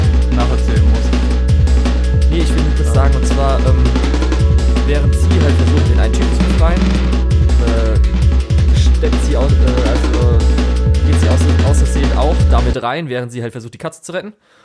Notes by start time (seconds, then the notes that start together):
Already playing: D4 A4 B4 C#5
0.04 B1, kick, ride, shaker
0.14 snare
0.22 ride, shaker
0.32 snare
0.40 snare, open hi-hat, ride
0.50 snare
0.58 ride, shaker
0.68 snare
0.76 kick, ride, shaker
0.86 snare
0.94 snare, open hi-hat, ride
1.05 snare
1.12 snare, open hi-hat, ride
1.23 snare, closed hi-hat
1.30 snare, ride, shaker
1.48 B1, kick, ride, shaker
1.59 kick, snare
1.67 snare, open hi-hat, shaker
1.77 snare
1.85 snare, ride, shaker
1.96 snare
2.04 ride, shaker
2.14 kick
2.22 ride, shaker
2.32 snare
2.40 snare, ride, shaker
2.50 snare
2.58 snare, ride, shaker
2.68 snare
2.76 D2, ride, shaker
2.86 closed hi-hat, ride
2.94 B1 E4 F#4, kick, ride, shaker
3.05 snare
3.12 ride, shaker
3.23 snare
3.31 snare, open hi-hat, ride
3.41 snare
3.48 ride, shaker
3.59 snare
3.67 kick, ride, shaker
3.77 snare
3.85 snare, ride, shaker
3.96 snare, ride
4.03 snare, ride, shaker
4.14 snare, closed hi-hat, ride
4.21 snare, ride, shaker
4.32 snare, ride
4.39 B1, kick, ride, shaker
4.50 kick, snare
4.58 snare, open hi-hat, shaker
4.68 snare
4.76 snare, ride, shaker
4.86 snare
4.94 ride, shaker
5.05 kick
5.12 E2, ride, shaker
5.23 snare
5.31 snare, ride, shaker
5.41 snare, ride
5.49 snare, ride, shaker
5.59 snare, ride
5.67 snare, ride, shaker
5.77 snare, closed hi-hat, ride
5.85 B1, kick, ride, shaker
5.95 snare
6.03 ride, shaker
6.13 snare
6.21 snare, open hi-hat, ride
6.32 snare
6.40 snare, ride, shaker
6.50 snare, ride
6.58 kick, ride, shaker
6.69 snare
6.77 snare, ride, shaker
6.82 snare, ride
6.86 snare, ride
6.91 snare, ride
6.95 snare, ride, shaker
7.04 snare, closed hi-hat
7.12 snare, ride, shaker
7.31 B1, kick, ride, shaker
7.41 kick, snare
7.49 snare, open hi-hat, shaker
7.59 snare
7.67 snare, ride, shaker
7.76 snare, shaker
7.85 ride
7.95 kick, shaker
8.04 ride, shaker
8.14 snare
8.22 kick, ride, shaker
8.32 snare
8.40 ride, shaker
8.50 kick, ride
8.58 B1, kick, snare, ride, shaker
8.68 snare, closed hi-hat
8.76 B1 D4 A4 B4 C#5, kick, ride, shaker
8.86 snare
8.94 ride, shaker
9.05 snare
9.12 snare, open hi-hat, ride
9.23 snare
9.31 ride, shaker
9.41 snare
9.49 kick, ride, shaker
9.59 snare
9.67 snare, ride, shaker
9.77 snare, ride
9.85 snare, ride, shaker
9.95 snare, closed hi-hat, ride
10.04 snare, ride, shaker
10.13 snare, ride
10.22 B1, kick, ride, shaker
10.32 kick, snare
10.40 snare, open hi-hat, shaker
10.50 snare
10.58 snare, ride, shaker
10.68 snare
10.76 ride, shaker
10.86 kick
10.94 E2, ride, shaker
11.05 snare
11.12 snare, ride, shaker
11.22 snare, ride
11.31 snare, ride, shaker
11.41 snare, ride
11.48 snare, ride, shaker
11.59 snare, closed hi-hat, ride
11.66 B1, kick, ride, shaker
11.77 snare
11.85 ride, shaker
11.95 snare
12.03 snare, open hi-hat, ride
12.14 snare
12.22 ride, shaker
12.32 snare
12.40 kick, ride, shaker
12.50 snare
12.58 snare, open hi-hat, ride
12.68 snare